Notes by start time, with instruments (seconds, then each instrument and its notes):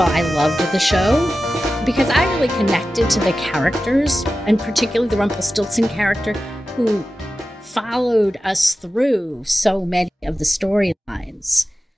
Already playing: grand piano D#4 F4 A4 C5, harmonica D#5
0.06 upright bass F1, baritone saxophone F2, kick, snare, closed hi-hat, tambourine
0.38 upright bass F1, grand piano D#4 F4 A4 C5, closed hi-hat, tambourine
0.58 grand piano D#4 F4 A4 C5, harmonica G5, snare, clap, closed hi-hat, tambourine
0.75 muted upright bass stroke
0.90 upright bass F1, baritone saxophone D#2, grand piano D#4 F4 A4 D#5, harmonica D#5, kick, closed hi-hat, tambourine
1.10 upright bass A#1, grand piano A#2 D4 F4 A#4 D5, harmonica D5, kick, snare, tambourine
1.27 upright bass F1, snare
1.42 upright bass A1, horn section A#3 D4 F4, grand piano D4 F4 A#4 D5, tambourine
1.54 upright bass A#1, snare
1.62 upright bass A#1, horn section A#3 D4 F4, grand piano D4 F4 A#4 F5, snare, clap, tambourine
1.95 upright bass A1, baritone saxophone D2, grand piano D4 F4 A#4 D5, snare, tambourine
2.08 snare
2.14 upright bass A#1, baritone saxophone A#2, grand piano A#2 C4 F4 A#4 C5, tonewheel organ F3 A#3 C4 A#4, horn section C4 F4 A#4, kick, snare, crash, tambourine
2.48 upright bass F2, horn section A#3 C4 F4, grand piano C4 F4 A#4 C5, closed hi-hat, tambourine
2.68 upright bass A#1, grand piano C4 F4 A#4 C5, snare, clap, closed hi-hat, tambourine
3.00 upright bass C2, baritone saxophone G2, grand piano C4 F4 A#4 C5, horn section C4 D#4 G4, kick, closed hi-hat, tambourine
3.19 upright bass A#1, horn section A#3 C4 F4, grand piano C4 F4 A#4 D#5, snare, closed hi-hat
3.53 grand piano C4 F4 A#4 C5, closed hi-hat, tambourine
3.63 upright bass A#1
3.73 upright bass G1, grand piano C4 F4 A#4 C5, snare, clap, closed hi-hat, tambourine
4.05 upright bass F1, baritone saxophone F2, grand piano C4 F4 A#4 C5, kick, snare, closed hi-hat, tambourine
4.25 upright bass G1, grand piano G2 F4 G4 B4 D5, baritone saxophone G2, tonewheel organ B3 D4 G4, kick, snare, closed hi-hat, tambourine
4.58 upright bass D2, grand piano F4 G4 B4 D5, closed hi-hat, tambourine
4.77 upright bass G1, grand piano F4 G4 B4 D5, snare, clap, closed hi-hat, tambourine
5.09 upright bass A1, baritone saxophone F2, grand piano F4 G4 B4 D5, kick, closed hi-hat, tambourine
5.29 upright bass G1, grand piano F4 G4 B4 D5, snare, closed hi-hat, tambourine
5.62 grand piano F4 G4 B4 D5 B5, closed hi-hat, tambourine
5.73 upright bass G1
5.82 upright bass F1, grand piano F4 G4 B4 D5 G5, snare, clap, closed hi-hat, tambourine
6.14 upright bass C2, baritone saxophone D#2, grand piano C3 D#4 G4 C5 D#5, tonewheel organ D#3 G3 C4, kick, snare, closed hi-hat, tambourine
6.33 baritone saxophone C3, horn section C4 D#4 G4, kick, snare, closed hi-hat, tambourine
6.65 upright bass G1, horn section G3 C4 F4, grand piano D#4 G4 C5 D5, closed hi-hat, tambourine
6.86 upright bass G1, grand piano D#4 G4 C5 D#5, snare, clap, closed hi-hat, tambourine
7.19 baritone saxophone G2, upright bass C3, horn section C4 D#4 G4, grand piano D#4 G4 C5 D#5, kick, closed hi-hat, tambourine
7.37 upright bass D2, horn section G3 C4 F4, grand piano D#4 G4 C5 D#5, snare, closed hi-hat, tambourine
7.71 grand piano D#4 G4 C5 D#5, closed hi-hat, tambourine
7.82 upright bass C2
7.92 upright bass C2, grand piano D#4 G4 C5 D#5, snare, clap, closed hi-hat, tambourine
8.23 upright bass D#2, baritone saxophone F2, grand piano D#3 D#4 G4 A#4 D#5, kick, snare, closed hi-hat, tambourine
8.43 baritone saxophone D#2, kick, snare, closed hi-hat, tambourine
8.76 upright bass A#1, grand piano D#4 G4 A#4 D#5, closed hi-hat, tambourine
8.96 upright bass G2, grand piano D#4 G4 A#4 D#5, snare, clap, closed hi-hat, tambourine
9.29 upright bass D#2, baritone saxophone G2, grand piano D#4 G4 A#4 D#5, kick, closed hi-hat, tambourine
9.49 grand piano D#4 G4 A#4 D#5, kick, snare, closed hi-hat
9.66 upright bass F2
9.82 upright bass D#2, grand piano D#4 G4 A#4 D#5, closed hi-hat, tambourine
9.92 upright bass D#2
10.02 upright bass C2, grand piano A#4 D5, snare, clap, tambourine
10.18 grand piano C5 D#5, mid tom
10.35 upright bass D2, baritone saxophone F2, grand piano D5 F5, floor tom, tambourine
10.44 upright bass D#2, grand piano D#5 G5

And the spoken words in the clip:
all, I loved the show because I really connected to the characters and particularly the Rumpelstiltskin character who followed us through so many of the storylines.